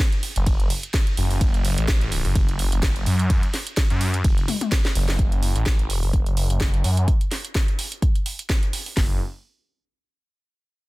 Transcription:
0.12 closed hi-hat soft
0.23 open hi-hat loud
0.36 0.68 F#1 loud
0.36 closed hi-hat medium
0.47 kick loud
0.47 closed hi-hat medium
0.47 ride medium
0.60 closed hi-hat soft
0.70 open hi-hat loud
0.83 closed hi-hat medium
0.94 kick loud
0.94 snare loud
0.94 closed hi-hat medium
0.94 ride medium
1.07 closed hi-hat soft
1.17 1.28 F#1 loud
1.17 open hi-hat loud
1.31 1.39 F#1 loud
1.31 open hi-hat medium
1.41 1.76 F#1 loud
1.41 kick loud
1.41 closed hi-hat medium
1.41 ride medium
1.54 closed hi-hat soft
1.65 open hi-hat loud
1.78 2.23 A1 loud
1.78 closed hi-hat medium
1.88 kick loud
1.88 snare loud
1.88 closed hi-hat medium
1.88 ride medium
2.01 closed hi-hat soft
2.12 open hi-hat loud
2.25 2.70 F#1 loud
2.25 open hi-hat medium
2.35 kick loud
2.35 closed hi-hat medium
2.35 ride medium
2.49 closed hi-hat soft
2.59 open hi-hat loud
2.72 3.05 F#1 loud
2.72 closed hi-hat medium
2.83 kick loud
2.83 snare loud
2.83 closed hi-hat medium
2.83 ride medium
2.96 closed hi-hat soft
3.06 3.41 F#2 loud
3.06 open hi-hat loud
3.19 closed hi-hat medium
3.30 kick loud
3.30 closed hi-hat medium
3.30 ride medium
3.43 closed hi-hat soft
3.54 snare soft
3.54 open hi-hat loud
3.67 closed hi-hat medium
3.77 kick loud
3.77 snare loud
3.77 closed hi-hat medium
3.77 ride medium
3.90 4.23 F#2 loud
3.90 closed hi-hat soft
4.01 open hi-hat loud
4.14 closed hi-hat medium
4.24 4.46 F#1 loud
4.24 kick loud
4.24 closed hi-hat medium
4.24 ride medium
4.38 closed hi-hat soft
4.48 open hi-hat loud
4.48 high tom medium
4.61 closed hi-hat medium
4.61 high tom medium
4.72 kick loud
4.72 snare loud
4.72 closed hi-hat medium
4.72 ride medium
4.85 snare medium
4.85 closed hi-hat soft
4.95 5.17 F#1 loud
4.95 open hi-hat loud
5.09 snare medium
5.09 open hi-hat medium
5.19 5.54 F#1 medium
5.19 kick loud
5.19 closed hi-hat medium
5.32 closed hi-hat soft
5.43 open hi-hat loud
5.56 6.01 A1 loud
5.56 closed hi-hat medium
5.66 kick loud
5.66 snare loud
5.66 closed hi-hat medium
5.79 closed hi-hat soft
5.90 open hi-hat loud
6.03 6.48 F#1 loud
6.03 open hi-hat medium
6.13 kick loud
6.13 closed hi-hat medium
6.26 closed hi-hat soft
6.37 open hi-hat loud
6.50 6.83 F#1 loud
6.50 closed hi-hat medium
6.61 kick loud
6.61 snare loud
6.61 closed hi-hat medium
6.74 closed hi-hat soft
6.84 7.06 F#2 loud
6.84 open hi-hat loud
6.97 closed hi-hat medium
7.08 kick loud
7.08 closed hi-hat medium
7.21 closed hi-hat soft
7.31 snare soft
7.31 open hi-hat loud
7.45 closed hi-hat medium
7.55 kick loud
7.55 snare loud
7.55 closed hi-hat medium
7.68 closed hi-hat soft
7.79 open hi-hat loud
7.92 closed hi-hat medium
8.02 kick loud
8.02 closed hi-hat medium
8.15 closed hi-hat soft
8.26 open hi-hat loud
8.39 closed hi-hat medium
8.50 kick loud
8.50 snare loud
8.50 closed hi-hat medium
8.63 closed hi-hat soft
8.73 open hi-hat loud
8.86 open hi-hat medium
8.97 9.19 F#1 medium
8.97 kick loud
8.97 snare loud
8.97 open hi-hat medium

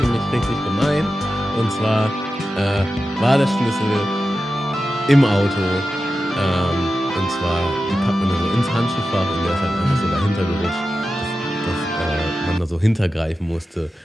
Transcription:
0.00 0.58 G1 medium
0.00 3.14 B3 medium
0.00 3.13 D4 medium
0.00 3.14 G4 medium
0.00 2.34 D5 medium
0.00 kick loud
0.00 closed hi-hat medium
0.05 2.00 G2 medium
0.43 2.40 D3 medium
0.43 kick medium
0.43 closed hi-hat medium
0.81 1.09 G1 medium
0.81 2.39 G3 medium
0.81 snare loud
0.81 closed hi-hat medium
1.21 1.48 G1 medium
1.21 1.99 B3 medium
1.21 closed hi-hat medium
1.60 3.17 D4 medium
2.00 2.78 B3 medium
2.39 3.18 G3 medium
2.39 snare medium
2.77 3.18 B3 medium
2.77 mid tom medium
2.97 floor tom medium
3.16 4.34 G2 medium
3.16 4.34 B3 medium
3.16 4.34 E4 medium
3.16 4.34 G4 medium
3.16 3.98 B4 medium
3.57 4.35 B3 medium
3.95 4.35 G3 medium
3.95 4.70 D5 medium
4.34 6.31 D2 medium
4.34 6.29 A3 medium
4.34 6.30 D4 medium
4.34 6.30 F4 medium
4.74 5.53 F4 medium
4.74 5.12 E5 medium
5.12 5.91 D3 medium
5.12 6.34 F5 loud
5.54 6.32 F4 medium
5.92 6.31 D3 medium
6.31 7.89 C3 medium
6.31 10.61 G3 medium
6.31 7.87 C4 medium
6.31 10.60 E4 medium
6.31 7.10 D5 loud
6.72 7.89 E4 medium
7.10 7.89 C4 medium
7.10 7.66 C5 medium
7.51 7.89 G4 medium
7.66 7.89 B4 medium
7.89 9.46 G2 medium
7.89 10.62 B3 medium
7.89 8.67 D5 medium
8.29 9.07 B3 medium
8.68 9.47 E4 medium
8.68 9.48 D5 medium
9.08 9.47 B3 medium
9.47 10.64 G2 medium
9.47 10.22 E5 medium
9.86 10.65 B3 medium
10.25 10.65 G3 medium
10.64 12.58 D2 medium
10.64 12.58 A3 medium
10.64 12.58 D4 medium
10.64 12.58 F4 medium
10.64 11.05 F5 loud
11.03 11.82 F4 medium
11.03 11.87 A5 loud
11.43 12.22 D3 medium
11.83 12.58 F4 medium
11.83 12.18 G5 loud
12.20 12.58 A5 loud
12.24 12.58 D3 medium

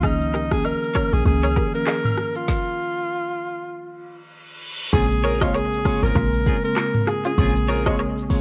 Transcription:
0.00 0.75 C#2 loud
0.00 0.27 D#3 loud
0.00 0.27 F3 medium
0.00 0.28 A#3 medium
0.00 0.28 C#4 loud
0.00 0.54 D#4 loud
0.00 0.14 G#4 loud
0.00 kick loud
0.00 high agogo medium
0.00 shaker medium
0.04 0.15 F4 medium
0.21 shaker medium
0.34 0.45 G4 medium
0.34 0.45 A#4 medium
0.34 shaker medium
0.51 0.92 D#3 medium
0.51 0.92 F3 medium
0.51 0.92 A#3 medium
0.51 0.92 C#4 medium
0.51 0.66 G#4 loud
0.51 kick loud
0.51 cross-stick loud
0.51 shaker soft
0.65 1.15 A#4 loud
0.65 high agogo medium
0.65 low woodblock medium
0.65 shaker medium
0.83 shaker medium
0.95 1.24 D#3 medium
0.95 1.24 F3 medium
0.95 1.24 A#3 medium
0.95 1.24 C#4 medium
0.95 1.06 A#4 medium
0.95 1.06 C#5 medium
0.95 kick loud
0.95 cross-stick medium
0.95 high agogo medium
0.95 shaker medium
1.13 1.22 A#1 medium
1.13 1.26 G#4 loud
1.13 shaker soft
1.25 1.61 C#2 loud
1.25 1.70 D#3 medium
1.25 1.70 F3 medium
1.25 1.70 A#3 medium
1.25 1.70 C#4 loud
1.25 1.71 G#4 loud
1.25 kick medium
1.25 shaker medium
1.43 1.52 A#4 medium
1.43 1.51 C#5 medium
1.43 high agogo medium
1.43 shaker medium
1.56 1.68 G4 medium
1.56 1.67 A#4 medium
1.56 kick loud
1.56 shaker medium
1.74 1.96 D#3 medium
1.74 1.96 F3 medium
1.74 1.96 A#3 medium
1.74 1.96 C#4 medium
1.74 2.37 A#4 loud
1.74 shaker medium
1.87 2.06 F4 medium
1.87 2.05 G#4 medium
1.87 cross-stick medium
1.87 clap medium
1.87 low woodblock medium
1.87 shaker medium
2.05 mid tom medium
2.05 high agogo medium
2.05 shaker medium
2.18 cross-stick medium
2.18 shaker medium
2.35 4.19 F4 loud
2.35 shaker soft
2.48 kick loud
2.48 snare medium
3.71 reverse cymbal medium
4.93 5.99 A#1 loud
4.93 5.17 C#3 loud
4.93 5.07 F3 loud
4.93 5.17 G#3 medium
4.93 5.17 A#3 medium
4.93 5.17 C4 loud
4.93 5.07 C#4 loud
4.93 5.07 G#4 loud
4.93 5.44 G#4 loud
4.93 kick loud
4.93 shaker medium
5.11 shaker medium
5.24 5.38 F3 medium
5.24 5.38 C#4 medium
5.24 5.38 A#4 loud
5.24 5.35 A#4 medium
5.24 5.34 C#5 medium
5.24 shaker medium
5.41 5.82 C#3 medium
5.41 5.82 G#3 medium
5.41 5.52 G#3 medium
5.41 5.82 A#3 medium
5.41 5.82 C4 medium
5.41 5.52 F4 medium
5.41 5.56 F4 medium
5.41 5.50 C5 medium
5.41 5.52 C#5 medium
5.41 5.49 D#5 medium
5.41 kick loud
5.41 cross-stick loud
5.41 shaker soft
5.54 6.05 G#4 loud
5.54 5.73 A#4 medium
5.54 5.73 C#5 medium
5.54 shaker medium
5.73 shaker medium
5.85 6.13 C#3 medium
5.85 5.99 G#3 medium
5.85 6.13 G#3 medium
5.85 6.14 A#3 medium
5.85 6.14 C4 medium
5.85 5.99 F4 medium
5.85 5.99 C#5 medium
5.85 kick loud
5.85 cross-stick loud
5.85 open hi-hat medium
5.85 shaker medium
6.03 6.12 G#1 medium
6.03 6.13 F3 medium
6.03 6.13 C#4 medium
6.03 6.13 A#4 loud
6.03 6.64 A#4 loud
6.03 shaker soft
6.15 6.51 A#1 loud
6.15 6.60 C#3 loud
6.15 6.60 G#3 medium
6.15 6.60 A#3 medium
6.15 6.60 C4 loud
6.15 6.34 F4 medium
6.15 6.34 A#4 medium
6.15 kick medium
6.15 shaker medium
6.33 shaker medium
6.46 6.57 F3 medium
6.46 6.57 C#4 medium
6.46 6.57 G#4 medium
6.46 kick loud
6.46 shaker medium
6.64 6.86 C#3 medium
6.64 6.86 G#3 medium
6.64 6.86 A#3 medium
6.64 6.86 C4 medium
6.64 7.09 A#4 loud
6.64 shaker medium
6.76 6.88 F4 medium
6.76 6.87 A#4 medium
6.76 cross-stick medium
6.76 clap medium
6.76 shaker medium
6.94 mid tom loud
6.94 shaker medium
7.07 7.19 F4 medium
7.07 7.18 G#4 medium
7.07 7.25 G#4 loud
7.07 cross-stick medium
7.07 shaker medium
7.24 7.33 C#4 medium
7.24 7.33 F4 medium
7.24 8.40 G#4 loud
7.24 shaker medium
7.38 8.40 A#1 loud
7.38 7.62 C#3 loud
7.38 7.52 F3 loud
7.38 7.62 G#3 medium
7.38 7.62 A#3 medium
7.38 7.62 C4 loud
7.38 7.52 C#4 loud
7.38 7.52 G#4 loud
7.38 kick loud
7.38 shaker medium
7.56 shaker medium
7.68 7.83 F3 loud
7.68 7.83 C#4 loud
7.68 7.83 A#4 loud
7.68 7.80 A#4 medium
7.68 7.79 C#5 medium
7.68 shaker medium
7.86 8.27 C#3 medium
7.86 8.27 G#3 medium
7.86 7.97 G#3 medium
7.86 8.27 A#3 medium
7.86 8.27 C4 medium
7.86 7.97 F4 medium
7.86 7.95 C5 medium
7.86 7.97 C#5 medium
7.86 7.94 D#5 medium
7.86 kick loud
7.86 cross-stick loud
7.86 shaker soft
7.99 8.18 A#4 medium
7.99 8.18 C#5 medium
7.99 shaker medium
8.18 shaker medium
8.30 8.40 C#3 medium
8.30 8.40 G#3 medium
8.30 8.40 A#3 medium
8.30 8.40 C4 medium
8.30 8.40 F4 medium
8.30 8.40 C#5 medium
8.30 kick loud
8.30 open hi-hat medium
8.30 shaker medium

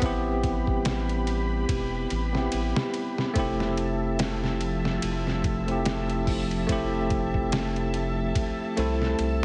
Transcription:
0.00 1.65 A1 medium
0.00 2.33 B3 medium
0.00 0.02 C4 medium
0.00 2.29 C4 medium
0.00 0.04 E4 medium
0.00 2.29 E4 medium
0.00 0.06 G4 medium
0.00 3.31 G4 medium
0.00 3.32 B5 medium
0.00 kick loud
0.00 ride medium
0.06 2.30 G4 loud
0.43 kick medium
0.43 ride medium
0.67 kick medium
0.85 snare loud
0.85 ride medium
1.09 ride soft
1.27 ride medium
1.69 2.06 E1 loud
1.69 kick loud
1.69 ride medium
2.10 2.48 A1 loud
2.10 ride medium
2.33 3.30 B3 medium
2.33 3.31 C4 medium
2.33 3.32 E4 medium
2.33 snare soft
2.38 3.33 G4 medium
2.52 2.74 A1 medium
2.52 ride medium
2.76 snare loud
2.94 ride medium
3.18 snare soft
3.34 4.99 F1 loud
3.34 9.45 F3 medium
3.34 5.61 A3 medium
3.34 5.62 C4 medium
3.34 5.63 E4 medium
3.34 9.45 E5 medium
3.34 9.45 A5 medium
3.34 kick loud
3.34 ride medium
3.39 5.64 G4 medium
3.60 snare soft
3.77 ride medium
4.19 snare loud
4.19 ride medium
4.44 snare soft
4.61 ride medium
4.85 snare soft
5.02 6.66 F1 loud
5.02 ride medium
5.27 snare soft
5.44 kick medium
5.44 ride medium
5.66 6.64 A3 medium
5.66 6.65 C4 medium
5.66 6.65 E4 medium
5.66 ride soft
5.71 6.66 G4 medium
5.85 snare loud
5.85 ride medium
6.10 ride soft
6.27 kick medium
6.27 open hi-hat medium
6.51 ride soft
6.67 8.32 F1 medium
6.67 8.73 A3 medium
6.67 8.74 C4 medium
6.67 8.75 E4 medium
6.67 kick loud
6.67 ride medium
6.72 8.75 G4 loud
7.10 kick medium
7.10 ride medium
7.34 kick medium
7.52 snare loud
7.52 ride medium
7.76 ride soft
7.94 ride medium
8.35 kick loud
8.35 ride medium
8.77 9.15 C2 medium
8.77 9.45 A3 medium
8.77 9.45 C4 medium
8.77 9.45 E4 medium
8.77 9.45 A4 loud
8.77 ride medium
9.02 snare soft
9.19 9.45 C2 medium
9.19 ride medium

